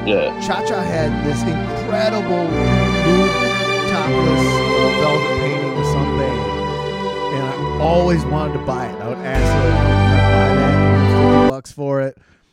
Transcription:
Already playing: A#2 G3 D4 G4 D5 G5
0.15 A#3 A4 A5 D6
0.34 G3 G5
0.53 D3 D5
0.72 G3 G4
0.91 A#1 A#2 A#3 G4 G5
1.09 G3 D4
1.27 A#3 D5
1.46 G3 G5
1.65 D3 F4 F5 D6
1.85 G3 G5
2.06 A#3 D5
2.27 D4 G4
2.48 B1 B2 D3 G4 D5 D6
2.69 G3
2.88 B3 D5
3.07 D4 G5
3.26 B3 D6
3.46 G3 G5
3.65 D3 D5
3.85 G3 G4
4.04 C2 C3 C5 C6
4.25 E3 G3
4.45 G3 A4
4.65 A3 E5
4.85 G3 A5
5.08 E3 E5
5.30 C3 A4
5.51 E3 E4
5.75 D2 D3 B4 B5
5.98 G3 D4
6.20 D3 G4
6.44 G3 G5
6.66 D3 D5
6.89 G3 G5
7.12 D3 G4
7.33 G3 D4
7.56 D2 D3 F#4
7.77 F#3 D4
8.00 A3 A4
8.23 F#3 F#5
8.46 D3 A5
8.69 F#3 F#5
8.92 A3 A4
9.12 F#3 F#4
9.33 G1 G2 D3 G3 B3 E4 G4 B4 G5, concert bass drum, crash
9.54 D3
9.74 B3 D4 D5
9.95 D4
10.14 D4 G4 B4 E5
10.34 B4
10.55 C4 D5
10.76 G5
10.90 B3 D4 G4 G5
10.95 D5 B5
11.14 G4
11.31 D4 F#4

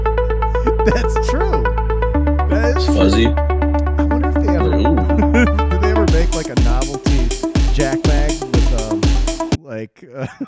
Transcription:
Already playing: A1
0.06 A4
0.18 B4
0.30 A4
0.42 A4
0.55 B4
0.67 A4
0.79 A4
0.91 B4
1.04 A4
1.16 A4
1.29 B4
1.41 A4
1.53 A4
1.65 B4
1.78 A4
1.90 A4
2.02 B4
2.14 D2 D4
2.27 D4
2.39 F#4
2.51 D4
2.64 D4
2.76 F#4
2.88 D4
3.01 D4
3.13 F#4
3.25 D4
3.37 D4
3.50 F#4
3.62 D4
3.74 D4
3.86 F#4
3.99 D4
4.11 D4
4.23 F#4
4.36 D4
4.48 D4
4.60 F#4
4.73 D4
4.85 D4
4.97 F#4
5.09 D4
5.22 D4
5.34 D4
5.47 D5
5.59 A4
5.71 A4
5.83 F#4
5.96 E4
6.08 E4, kick, snare, closed hi-hat
6.20 G4, closed hi-hat
6.32 E4, open hi-hat
6.45 E4, closed hi-hat
6.57 G4, kick, snare, closed hi-hat
6.69 E4, closed hi-hat
6.82 E4, open hi-hat
6.94 G4, closed hi-hat
7.06 E4, kick, snare, closed hi-hat
7.19 E4, closed hi-hat
7.31 G4, open hi-hat
7.43 E4, closed hi-hat
7.55 E4, kick, snare, closed hi-hat
7.68 G4, closed hi-hat
7.80 E4, open hi-hat
7.92 E4, closed hi-hat
8.04 G4, kick, snare, closed hi-hat
8.17 E4, closed hi-hat
8.29 E4, open hi-hat
8.42 G4, closed hi-hat
8.54 E4, kick, snare, closed hi-hat
8.66 E4, closed hi-hat
8.78 G4, open hi-hat
8.91 E4, closed hi-hat
9.03 E4, kick, snare, closed hi-hat
9.15 G4, closed hi-hat
9.27 E4, open hi-hat
9.40 E4, closed hi-hat
9.52 G4, kick, snare, closed hi-hat

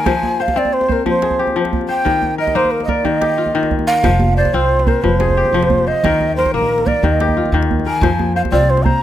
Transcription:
Already playing: D#3 A#3 D#4 F4 G4 A#4 G#5
0.06 F3 C5, djembe slap, djembe bass
0.23 djembe tone
0.40 C5 F5
0.48 djembe slap, djembe bass
0.56 C4 D5, djembe slap
0.65 djembe tone
0.73 C5
0.81 djembe slap
0.88 A#4 C5, djembe bass
1.06 F3 C5, djembe tone
1.22 G#4, djembe slap
1.31 djembe bass
1.39 G4
1.47 djembe tone
1.56 F3
1.65 djembe slap
1.73 djembe bass
1.81 djembe tone
1.89 C5 G5
2.05 D#3, djembe slap, djembe bass
2.23 djembe slap, djembe tone
2.38 A#4 D#5
2.47 djembe slap, djembe bass
2.55 A#3 D#4 C5
2.65 djembe tone
2.71 A#4, djembe slap
2.80 djembe slap
2.84 D#5, djembe bass
2.89 A#4 D5
3.05 D#3 D#5, djembe tone
3.21 G4, djembe slap
3.30 djembe slap
3.38 F4, djembe slap
3.46 djembe slap, djembe tone
3.55 D#3
3.63 djembe slap
3.71 djembe slap, djembe bass
3.79 djembe tone
3.87 A#4 F5
4.04 F1 F3 C5, djembe slap, djembe bass
4.20 djembe tone
4.37 C5 D5
4.45 djembe slap, djembe bass
4.53 C2 C4 F4 C5, djembe slap
4.79 djembe slap
4.87 A#4 C5, djembe bass
5.02 F1 F3 B4, djembe tone
5.18 G#4 C5, djembe slap
5.29 djembe bass
5.37 G4
5.46 djembe tone
5.53 F1 F3
5.62 djembe slap
5.70 djembe bass
5.78 djembe tone
5.87 C5 D#5
6.03 D#2 D#3 A#4, djembe slap, djembe bass
6.21 djembe tone
6.36 A#4 C5
6.46 djembe slap, djembe bass
6.54 A#1 A#3 A#4, djembe slap
6.62 djembe tone
6.78 djembe slap
6.87 A#4 D5, djembe bass
7.03 D#2 D#3 D#5, djembe tone
7.20 G4, djembe slap
7.28 djembe bass
7.37 F4
7.46 djembe tone
7.52 D#2 D#3
7.62 djembe slap
7.71 djembe bass
7.79 djembe tone
7.86 A#4 G#5
8.01 F2 F3 C5, djembe slap, djembe bass
8.19 djembe tone
8.36 C5 F5
8.45 djembe slap, djembe bass
8.52 C2 C4 F4 D5, djembe slap
8.61 djembe tone
8.70 C5
8.77 djembe slap
8.85 C5 A#5, djembe bass

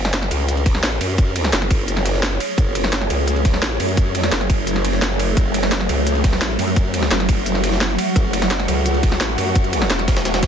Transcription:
Already playing: F#1 F#3 A3 G#4 C#5
0.05 snare, closed hi-hat
0.14 snare, closed hi-hat
0.22 snare, closed hi-hat
0.31 C#2, closed hi-hat, ride
0.48 closed hi-hat
0.57 closed hi-hat
0.66 kick, snare, closed hi-hat, ride
0.75 snare
0.83 A1, snare, closed hi-hat, open hi-hat
0.92 closed hi-hat
1.01 F#2, closed hi-hat, open hi-hat, ride
1.10 closed hi-hat
1.18 kick, closed hi-hat
1.36 closed hi-hat, ride
1.44 snare, closed hi-hat
1.53 F#1, snare, closed hi-hat
1.62 snare, closed hi-hat
1.71 kick, closed hi-hat, ride
1.88 closed hi-hat
1.97 snare, closed hi-hat
2.05 snare, closed hi-hat, ride
2.14 snare
2.23 snare, closed hi-hat, open hi-hat
2.32 closed hi-hat
2.40 closed hi-hat, open hi-hat, ride
2.58 F#1, kick, closed hi-hat
2.75 closed hi-hat, ride
2.84 snare, closed hi-hat
2.93 snare, closed hi-hat
3.01 snare, closed hi-hat
3.10 C#2, closed hi-hat, ride
3.28 closed hi-hat
3.36 closed hi-hat
3.45 kick, snare, closed hi-hat, ride
3.54 snare
3.62 A1, snare, closed hi-hat, open hi-hat
3.71 closed hi-hat
3.80 F#2, closed hi-hat, open hi-hat, ride
3.89 closed hi-hat
3.97 kick, closed hi-hat
4.15 closed hi-hat, ride
4.23 snare, closed hi-hat
4.32 F#1, snare, closed hi-hat
4.41 snare, closed hi-hat
4.50 kick, closed hi-hat, ride
4.67 closed hi-hat
4.76 snare, closed hi-hat
4.85 closed hi-hat, ride
4.93 snare
5.02 snare, closed hi-hat
5.19 closed hi-hat, open hi-hat, ride
5.37 F#1 F#4 F#5, kick, closed hi-hat
5.54 closed hi-hat, ride
5.63 snare, closed hi-hat
5.72 snare, closed hi-hat
5.80 snare, closed hi-hat
5.89 C#2, closed hi-hat, ride
6.07 closed hi-hat
6.15 closed hi-hat
6.24 kick, snare, closed hi-hat, ride
6.33 snare
6.42 A1, snare, closed hi-hat, open hi-hat
6.50 closed hi-hat
6.59 F#2, closed hi-hat, open hi-hat, ride
6.68 closed hi-hat
6.76 kick, closed hi-hat
6.94 closed hi-hat, ride
7.03 snare, closed hi-hat
7.11 F#1, snare, closed hi-hat
7.20 snare, closed hi-hat
7.29 kick, closed hi-hat, ride
7.46 closed hi-hat
7.55 snare, closed hi-hat
7.64 snare, closed hi-hat, ride
7.72 snare
7.81 snare, closed hi-hat, open hi-hat
7.90 closed hi-hat
7.99 closed hi-hat, open hi-hat, ride
8.16 F#1, kick, closed hi-hat
8.33 closed hi-hat, ride
8.42 snare, closed hi-hat
8.51 snare, closed hi-hat
8.60 snare, closed hi-hat
8.68 C#2, closed hi-hat, ride
8.86 closed hi-hat
8.94 closed hi-hat
9.03 kick, snare, closed hi-hat, ride
9.12 snare
9.21 A1, snare, closed hi-hat, open hi-hat
9.29 closed hi-hat
9.38 F#2, closed hi-hat, open hi-hat, ride
9.47 closed hi-hat
9.55 kick, closed hi-hat
9.64 closed hi-hat
9.73 closed hi-hat, ride
9.82 snare, closed hi-hat
9.90 E1, snare, closed hi-hat
9.99 snare, closed hi-hat
10.08 kick, snare, closed hi-hat, ride
10.17 snare, closed hi-hat
10.25 snare, closed hi-hat
10.34 snare, closed hi-hat
10.43 kick, snare, closed hi-hat, ride

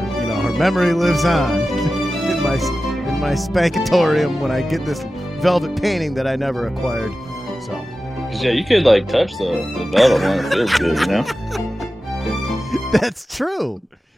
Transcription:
Already playing: B1 F#3 G3 D4 G4 G5
0.10 F#3 D4 D5 D6
0.33 B1 F#3 C#4 D4 C#5 C#6
0.55 F#3 B3 D4 B4 B5
0.78 F#3 D4 D5 D6
0.99 B1 G3 D4 D5 D6
1.24 G3 D4
1.34 C4 C5 C6
1.45 G3 D4 D5 D6
1.68 B1 G3 B3 D4 B4 B5
1.90 G3 D4 D5 D6
2.13 G3 D4 E4 E5 E6
2.36 A#1 G3 D4 E4 D5 D6
2.59 G3 C4 E4 C5 C6
2.81 G3 C4 E4 C5 C6
3.04 A#1 G3 E4 G4 G5
3.27 G3 E4
3.49 G3 E4
3.72 A1 F3 A3 C4 A4 A5
3.96 F3 G3 C4 G4 G5
4.08 E3 E4 E5
4.19 F3 C4 F4 F5
4.42 G#1 D#3 F#3 C4 D#4 D#5
4.66 F#3 C4
4.78 D3 D4 D5
4.89 C3 F#3 C4 C5
5.13 G1 D3 G3 B3 D4 D5
5.37 G3 B3
5.61 G3 B3
5.84 G1 G3 B3
6.08 G3 B3
6.31 G3 B3
6.55 C2 C3 G5
6.77 G3 E4 C5 D6
7.01 G3 E4 C5 C6
7.24 B1 B2 C6
7.47 G3 D4 G4 D5 B5
7.70 G3 D4 G4 D5 A5
7.93 C2 C3 G5
8.16 C4 E4 G4 C5
8.38 C4 E4 G4 C5
8.61 G1 G2
8.84 C4 E4 G4 C5
9.06 C4 E4 G4 C5
9.29 D2 D3 A5
9.52 A3 D4 F4 C5 E6
9.75 A3 D4 F4 C5 D6
9.97 C#2 C#3 D6
10.20 A3 E4 A4 C#5 C#6
10.43 A3 E4 A4 C#5 B5
10.65 D2 D3 A5
10.88 A3 F4 A4 F5
11.11 A3 F4 A4 F5
11.34 A1 A2
11.56 A3 F4 A4 F5
11.79 A3 F4 A4 F5
12.02 C2 C3 G5
12.25 A3 E4 A4 C5 D6
12.48 A3 E4 A4 C5 C6
12.70 C2 C3 C6
12.93 A3 E4 A4 C5 A5

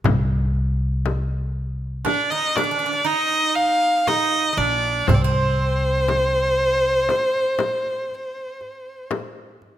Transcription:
0.04 C2, darbuka dum, frame drum
0.55 darbuka ka
1.06 darbuka tek, frame drum
2.05 D4 D5, darbuka tek, frame drum
2.30 D#4 D#5, darbuka ka
2.56 D4 D5, darbuka tek, frame drum
2.64 D4
2.71 D4
2.79 D4
2.86 D4
2.93 D4
3.05 D#4 D#5, darbuka ka
3.55 F5, darbuka ka
4.07 D#4 D#5, darbuka tek, frame drum
4.53 D#4
4.57 A#1 D4 D5, darbuka ka
5.07 C2 C4 C5, frame drum, darbuka dum
5.14 D5
5.22 C4 C5
5.60 darbuka ka
6.08 darbuka tek, frame drum
6.60 darbuka ka
7.09 darbuka tek, frame drum
7.35 darbuka ka
7.59 darbuka tek, frame drum
7.86 darbuka ka
8.11 darbuka ka
8.61 darbuka ka
9.11 darbuka tek, frame drum
9.62 darbuka ka

